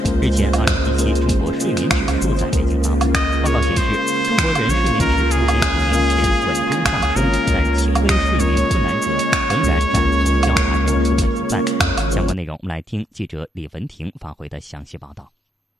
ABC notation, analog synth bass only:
X:1
M:4/4
L:1/16
Q:"Swing 16ths" 1/4=97
K:Db
V:1 name="Analog synth bass" clef=bass
D,,8 A,,, z3 D,, D,, A,,, z | D,,8 z6 B,,, z | D,,8 A,,, z3 B,,, D,, A,,, z | D,,8 z6 D,, z |
D,,8 A,,, z3 F,, A,,,3 |]